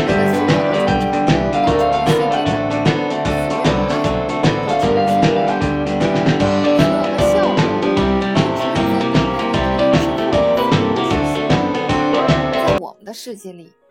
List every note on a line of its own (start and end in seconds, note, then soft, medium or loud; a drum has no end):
0.07 0.54 G1 medium
0.07 0.33 G2 medium
0.07 0.31 G2 medium
0.07 0.33 D3 medium
0.07 0.31 D3 loud
0.07 0.33 G3 medium
0.07 0.33 B3 medium
0.07 0.32 D4 medium
0.07 0.31 G4 medium
0.07 0.33 E5 medium
0.07 kick loud
0.07 closed hi-hat medium
0.33 0.46 G2 medium
0.33 0.47 D3 medium
0.33 0.47 G3 soft
0.33 0.48 B3 medium
0.33 0.48 D4 medium
0.33 0.48 G4 medium
0.33 0.46 B4 medium
0.33 0.47 D5 medium
0.33 closed hi-hat medium
0.47 0.71 G2 medium
0.47 0.73 G2 medium
0.47 0.73 D3 medium
0.47 0.71 E3 medium
0.47 0.73 G3 medium
0.47 0.73 B3 medium
0.47 0.73 D4 medium
0.47 0.72 G4 medium
0.47 0.71 B4 medium
0.47 0.72 D5 medium
0.47 snare loud
0.47 closed hi-hat medium
0.72 0.86 G2 medium
0.72 0.86 D3 medium
0.72 0.86 G3 soft
0.72 0.87 B3 medium
0.72 0.87 D4 medium
0.72 0.88 G4 medium
0.72 0.86 B4 medium
0.72 0.87 D5 medium
0.72 muted upright bass stroke medium
0.72 snare soft
0.72 closed hi-hat medium
0.87 1.09 B1 medium
0.87 1.10 G2 medium
0.87 1.10 D3 medium
0.87 1.12 G3 medium
0.87 1.12 B3 medium
0.87 1.12 D4 medium
0.87 1.11 G4 medium
0.87 1.26 G5 loud
0.87 kick loud
0.87 closed hi-hat medium
1.12 1.26 G2 medium
1.12 1.26 D3 medium
1.12 1.26 G3 soft
1.12 1.27 B3 soft
1.12 1.27 D4 medium
1.12 1.27 G4 medium
1.12 muted upright bass stroke medium
1.12 closed hi-hat medium
1.27 1.49 C2 medium
1.27 1.52 G2 medium
1.27 1.49 G2 medium
1.27 1.52 D3 medium
1.27 1.50 E3 loud
1.27 1.52 G3 medium
1.27 1.52 B3 medium
1.27 1.52 D4 medium
1.27 1.51 G4 medium
1.27 snare loud
1.27 closed hi-hat medium
1.52 1.65 G2 medium
1.52 1.65 D3 medium
1.52 1.67 G3 soft
1.52 1.67 B3 soft
1.52 1.67 D4 medium
1.52 1.67 G4 medium
1.52 1.67 F5 loud
1.52 muted upright bass stroke medium
1.52 closed hi-hat medium
1.66 2.12 D2 medium
1.66 1.89 D3 medium
1.66 1.92 D3 medium
1.66 1.92 F#3 medium
1.66 1.89 A3 loud
1.66 1.92 C4 medium
1.66 1.91 D4 medium
1.66 1.90 A4 medium
1.66 1.80 A#4 medium
1.66 kick loud
1.66 closed hi-hat medium
1.81 1.93 F5 medium
1.91 2.04 D3 medium
1.91 2.05 A3 medium
1.91 2.06 C4 soft
1.91 2.06 D4 soft
1.91 2.06 A4 medium
1.91 2.06 F5 loud
1.91 closed hi-hat medium
2.06 2.29 D3 medium
2.06 2.31 D3 medium
2.06 2.31 F#3 medium
2.06 2.29 B3 loud
2.06 2.31 C4 medium
2.06 2.31 D4 medium
2.06 2.30 A4 medium
2.06 2.19 A#4 loud
2.06 snare loud
2.06 closed hi-hat medium
2.20 2.33 F5 medium
2.31 2.44 D3 medium
2.31 2.44 A3 medium
2.31 2.45 C4 soft
2.31 2.46 D4 medium
2.31 2.46 A4 medium
2.31 3.48 F#5 loud
2.31 muted upright bass stroke medium
2.31 closed hi-hat medium
2.45 2.91 A1 medium
2.45 2.68 D3 medium
2.45 2.71 F#3 medium
2.45 2.68 A3 medium
2.45 2.71 C4 medium
2.45 2.70 D4 medium
2.45 2.69 A4 medium
2.45 kick loud
2.45 closed hi-hat medium
2.70 2.84 D3 medium
2.70 2.84 A3 medium
2.70 2.85 C4 soft
2.70 2.85 D4 medium
2.70 2.85 A4 medium
2.70 closed hi-hat medium
2.85 3.10 D3 medium
2.85 3.08 D3 medium
2.85 3.10 F#3 loud
2.85 3.08 B3 loud
2.85 3.10 C4 medium
2.85 3.10 D4 loud
2.85 3.09 A4 loud
2.85 snare loud
2.85 closed hi-hat medium
3.10 3.23 D3 medium
3.10 3.24 A3 medium
3.10 3.24 C4 medium
3.10 3.25 D4 medium
3.10 3.25 A4 medium
3.10 muted upright bass stroke medium
3.10 closed hi-hat medium
3.25 3.42 D2 medium
3.25 3.50 D3 loud
3.25 3.47 D3 medium
3.25 3.50 F#3 medium
3.25 3.48 A3 loud
3.25 3.50 C4 loud
3.25 3.50 D4 medium
3.25 3.49 A4 medium
3.25 kick loud
3.25 closed hi-hat medium
3.50 3.63 D3 medium
3.50 3.64 A3 medium
3.50 3.64 C4 medium
3.50 3.65 D4 medium
3.50 3.65 A4 medium
3.50 muted upright bass stroke medium
3.50 closed hi-hat medium
3.64 3.85 C2 medium
3.64 3.89 D3 medium
3.64 3.87 D3 medium
3.64 3.89 F#3 loud
3.64 3.87 B3 medium
3.64 3.90 C4 loud
3.64 3.89 D4 loud
3.64 3.87 A4 loud
3.64 snare loud
3.64 closed hi-hat medium
3.88 4.03 D3 medium
3.88 4.03 A3 medium
3.88 4.03 C4 medium
3.88 4.04 D4 medium
3.88 4.03 A4 medium
3.88 muted upright bass stroke medium
3.88 snare soft
3.88 closed hi-hat medium
4.04 4.25 B1 medium
4.04 4.27 D3 medium
4.04 4.28 F#3 medium
4.04 4.27 A3 medium
4.04 4.29 C4 medium
4.04 4.29 D4 medium
4.04 4.27 A4 medium
4.04 kick loud
4.04 closed hi-hat medium
4.28 4.42 D3 medium
4.28 4.42 A3 medium
4.28 4.43 C4 medium
4.28 4.43 D4 medium
4.28 4.43 A4 medium
4.28 muted upright bass stroke medium
4.28 closed hi-hat medium
4.43 4.64 A1 medium
4.43 4.68 D3 medium
4.43 4.66 D3 medium
4.43 4.68 F#3 loud
4.43 4.66 B3 medium
4.43 4.68 C4 medium
4.43 4.68 D4 loud
4.43 4.67 A4 loud
4.43 snare loud
4.43 closed hi-hat medium
4.67 4.81 D3 medium
4.67 4.81 A3 medium
4.67 4.83 C4 soft
4.67 4.82 D4 soft
4.67 4.83 A4 medium
4.67 4.83 F5 medium
4.67 muted upright bass stroke medium
4.67 closed hi-hat medium
4.82 5.28 G1 medium
4.82 5.05 G2 medium
4.82 5.07 G2 medium
4.82 5.05 D3 medium
4.82 5.07 D3 medium
4.82 5.07 G3 medium
4.82 5.07 B3 medium
4.82 5.06 D4 medium
4.82 5.06 G4 medium
4.82 4.95 A#4 loud
4.82 kick loud
4.82 closed hi-hat medium
4.97 5.09 F5 medium
5.07 5.20 G2 medium
5.07 5.21 D3 medium
5.07 5.21 G3 soft
5.07 5.22 B3 medium
5.07 5.22 D4 medium
5.07 5.22 G4 medium
5.07 5.22 F5 loud
5.07 closed hi-hat medium
5.22 5.44 G2 loud
5.22 5.47 G2 medium
5.22 5.47 D3 medium
5.22 5.44 E3 loud
5.22 5.47 G3 medium
5.22 5.47 B3 medium
5.22 5.46 D4 medium
5.22 5.45 G4 medium
5.22 5.35 A#4 loud
5.22 snare loud
5.22 closed hi-hat medium
5.36 5.49 F5 medium
5.46 5.59 G2 medium
5.46 5.59 D3 medium
5.46 5.60 G3 medium
5.46 5.61 B3 soft
5.46 5.61 D4 medium
5.46 5.61 G4 medium
5.46 6.38 G5 loud
5.46 muted upright bass stroke medium
5.46 closed hi-hat medium
5.60 6.06 D2 medium
5.60 5.83 G2 medium
5.60 5.83 D3 medium
5.60 5.86 G3 medium
5.60 5.86 B3 medium
5.60 5.86 D4 medium
5.60 5.85 G4 medium
5.60 kick loud
5.60 closed hi-hat medium
5.85 5.99 G2 medium
5.85 5.99 D3 medium
5.85 5.99 G3 soft
5.85 6.00 B3 medium
5.85 6.00 D4 medium
5.85 6.01 G4 medium
5.85 closed hi-hat medium
6.00 6.25 G2 medium
6.00 6.23 G2 medium
6.00 6.25 D3 medium
6.00 6.23 E3 loud
6.00 6.25 G3 medium
6.00 6.25 B3 loud
6.00 6.25 D4 medium
6.00 6.24 G4 loud
6.00 snare medium
6.15 snare medium
6.25 6.39 G2 medium
6.25 6.39 D3 medium
6.25 6.39 G3 soft
6.25 6.39 B3 medium
6.25 6.40 D4 medium
6.25 6.40 G4 medium
6.25 muted upright bass stroke medium
6.25 snare loud
6.40 6.64 G2 medium
6.40 6.62 G2 medium
6.40 6.64 G2 medium
6.40 6.65 D3 medium
6.40 6.62 D3 medium
6.40 6.65 G3 medium
6.40 6.64 B3 medium
6.40 6.63 D4 loud
6.40 6.63 G4 medium
6.40 kick loud
6.40 crash loud
6.64 6.77 G2 medium
6.64 6.78 D3 medium
6.64 6.78 G3 soft
6.64 6.79 B3 soft
6.64 6.79 D4 soft
6.64 6.79 G4 medium
6.64 6.78 D5 loud
6.64 muted upright bass stroke medium
6.64 ride medium
6.78 7.03 E2 medium
6.78 7.01 G2 medium
6.78 7.02 E3 loud
6.78 7.04 G3 medium
6.78 7.04 B3 medium
6.78 7.03 D4 medium
6.78 7.03 G4 medium
6.78 7.17 E5 loud
6.78 snare loud
6.78 ride medium
7.03 7.17 G2 medium
7.03 7.17 E3 medium
7.03 7.17 G3 soft
7.03 7.18 B3 medium
7.03 7.18 D4 medium
7.03 7.19 G4 medium
7.03 muted upright bass stroke medium
7.03 ride medium
7.18 7.42 D2 medium
7.18 7.40 G2 medium
7.18 7.43 G2 medium
7.18 7.43 D3 medium
7.18 7.41 F3 loud
7.18 7.43 G3 medium
7.18 7.43 B3 medium
7.18 7.42 D4 medium
7.18 7.42 G4 medium
7.18 7.44 D5 medium
7.18 kick loud
7.18 snare soft
7.18 ride medium
7.42 7.56 G2 medium
7.42 7.56 F3 medium
7.42 7.56 G3 soft
7.42 7.57 B3 soft
7.42 7.58 D4 medium
7.42 7.58 G4 medium
7.42 7.58 B4 medium
7.42 muted upright bass stroke medium
7.42 ride medium
7.57 7.81 G1 loud
7.57 7.80 G2 medium
7.57 7.80 F3 medium
7.57 7.82 G3 medium
7.57 7.82 B3 medium
7.57 7.81 D4 medium
7.57 7.80 G4 medium
7.57 7.83 A4 medium
7.57 snare loud
7.57 ride medium
7.81 7.96 G2 medium
7.81 7.96 F3 medium
7.81 7.96 G3 soft
7.81 7.97 B3 soft
7.81 7.97 D4 soft
7.81 7.97 G4 medium
7.81 8.21 G4 loud
7.81 muted upright bass stroke medium
7.81 ride medium
7.96 8.20 C2 medium
7.96 8.19 C3 medium
7.96 8.21 C3 medium
7.96 8.19 G3 loud
7.96 8.22 G3 medium
7.96 8.21 C4 medium
7.96 8.21 E4 medium
7.96 8.19 G4 medium
7.96 kick loud
7.96 ride medium
8.20 8.34 C3 medium
8.20 8.35 G3 medium
8.20 8.35 C4 soft
8.20 8.36 E4 medium
8.20 8.36 G4 medium
8.20 muted upright bass stroke medium
8.20 ride medium
8.35 8.59 A1 loud
8.35 8.58 C3 medium
8.35 8.60 G3 medium
8.35 8.58 A3 loud
8.35 8.61 C4 medium
8.35 8.61 E4 medium
8.35 8.59 G4 medium
8.35 snare loud
8.35 ride medium
8.60 8.73 C3 medium
8.60 8.74 A3 medium
8.60 8.75 C4 medium
8.60 8.75 E4 medium
8.60 8.75 G4 medium
8.60 muted upright bass stroke medium
8.60 ride medium
8.75 8.99 G1 medium
8.75 8.97 C3 medium
8.75 9.00 C3 medium
8.75 9.00 G3 loud
8.75 8.98 A#3 loud
8.75 9.00 C4 medium
8.75 8.99 E4 loud
8.75 8.98 G4 loud
8.75 kick loud
8.75 ride medium
8.99 9.13 C3 medium
8.99 9.13 A#3 medium
8.99 9.14 C4 medium
8.99 9.14 E4 medium
8.99 9.14 G4 medium
8.99 muted upright bass stroke medium
8.99 ride medium
9.14 9.38 B1 loud
9.14 9.37 C3 medium
9.14 9.39 G3 medium
9.14 9.37 A#3 loud
9.14 9.39 C4 medium
9.14 9.39 E4 medium
9.14 9.38 G4 medium
9.14 snare loud
9.14 ride medium
9.39 9.52 C3 medium
9.39 9.52 A#3 medium
9.39 9.53 C4 medium
9.39 9.53 E4 medium
9.39 9.53 G4 medium
9.39 muted upright bass stroke medium
9.39 ride medium
9.53 9.78 C2 medium
9.53 9.78 C3 loud
9.53 9.76 C3 medium
9.53 9.78 G3 medium
9.53 9.76 G3 loud
9.53 9.78 C4 medium
9.53 9.78 E4 loud
9.53 9.77 G4 loud
9.53 kick loud
9.53 ride medium
9.78 9.91 C3 medium
9.78 9.92 G3 medium
9.78 9.93 C4 soft
9.78 9.93 E4 medium
9.78 9.93 G4 medium
9.78 9.94 D5 loud
9.78 muted upright bass stroke medium
9.78 ride medium
9.92 10.17 D2 medium
9.92 10.15 C3 loud
9.92 10.18 G3 medium
9.92 10.15 A3 loud
9.92 10.18 C4 medium
9.92 10.18 E4 medium
9.92 10.17 G4 medium
9.92 10.32 E5 loud
9.92 snare loud
9.92 ride medium
10.18 10.31 C3 medium
10.18 10.31 A3 medium
10.18 10.33 C4 soft
10.18 10.33 E4 medium
10.18 10.32 G4 medium
10.18 muted upright bass stroke medium
10.18 ride medium
10.32 10.56 E2 medium
10.32 10.55 C3 medium
10.32 10.57 C3 medium
10.32 10.57 G3 medium
10.32 10.55 A#3 medium
10.32 10.58 C4 medium
10.32 10.57 E4 loud
10.32 10.56 G4 medium
10.32 10.56 D5 loud
10.32 kick loud
10.32 snare soft
10.32 ride medium
10.57 10.70 C3 medium
10.57 10.71 A#3 medium
10.57 10.70 C4 soft
10.57 10.70 E4 medium
10.57 10.71 G4 medium
10.57 10.71 B4 medium
10.57 muted upright bass stroke medium
10.57 ride medium
10.70 10.96 G2 loud
10.70 10.94 C3 medium
10.70 10.95 G3 medium
10.70 10.94 A#3 loud
10.70 10.96 C4 medium
10.70 10.96 E4 medium
10.70 10.94 G4 medium
10.70 10.96 A4 loud
10.70 snare loud
10.70 ride medium
10.96 11.09 C3 medium
10.96 11.10 A#3 medium
10.96 11.09 C4 soft
10.96 11.10 E4 medium
10.96 11.34 F#4 loud
10.96 11.10 G4 medium
10.96 muted upright bass stroke medium
10.96 ride medium
11.09 11.35 D2 medium
11.09 11.35 D3 medium
11.09 11.33 D3 medium
11.09 11.35 F#3 medium
11.09 11.33 A3 loud
11.09 11.35 C4 medium
11.09 11.35 D4 medium
11.09 11.34 A4 medium
11.09 kick loud
11.09 ride medium
11.35 11.48 D3 medium
11.35 11.48 A3 medium
11.35 11.49 C4 soft
11.35 11.50 D4 medium
11.35 11.50 A4 medium
11.35 muted upright bass stroke medium
11.35 ride medium
11.50 11.74 F#2 medium
11.50 11.72 D3 medium
11.50 11.74 F#3 medium
11.50 11.72 B3 loud
11.50 11.75 C4 medium
11.50 11.74 D4 medium
11.50 11.73 A4 medium
11.50 kick medium
11.50 snare loud
11.50 ride medium
11.74 11.88 D3 medium
11.74 11.88 B3 medium
11.74 11.89 C4 medium
11.74 11.89 D4 medium
11.74 11.89 A4 medium
11.74 muted upright bass stroke medium
11.74 ride medium
11.89 12.11 D3 medium
11.89 12.14 D3 medium
11.89 12.14 F#3 medium
11.89 12.11 C4 loud
11.89 12.14 C4 loud
11.89 12.13 D4 loud
11.89 12.12 A4 loud
11.89 kick loud
11.89 snare soft
11.89 ride medium
12.13 12.26 D3 medium
12.13 12.27 C4 medium
12.13 12.28 C4 soft
12.13 12.28 D4 medium
12.13 12.28 A4 medium
12.13 12.26 C5 medium
12.13 12.27 E5 loud
12.13 muted upright bass stroke soft
12.13 ride medium
12.27 12.53 D2 loud
12.27 12.50 D3 medium
12.27 12.53 F#3 medium
12.27 12.50 C4 medium
12.27 12.53 C4 medium
12.27 12.52 D4 medium
12.27 12.51 A4 medium
12.27 12.51 C5 medium
12.27 12.52 E5 medium
12.27 snare loud
12.27 ride medium
12.52 12.66 D3 medium
12.52 12.66 C4 medium
12.52 12.67 C4 soft
12.52 12.67 D4 soft
12.52 12.67 A4 medium
12.52 12.66 C5 medium
12.52 12.66 E5 loud
12.52 muted upright bass stroke medium
12.52 ride medium
12.66 12.78 G1 medium
12.66 12.78 G2 medium
12.66 12.78 D3 medium
12.66 12.78 D3 loud
12.66 12.78 G3 medium
12.66 12.78 B3 medium
12.66 12.78 D4 medium
12.66 12.78 G4 medium
12.66 12.78 B4 medium
12.66 12.78 D5 medium
12.66 kick loud
12.66 ride medium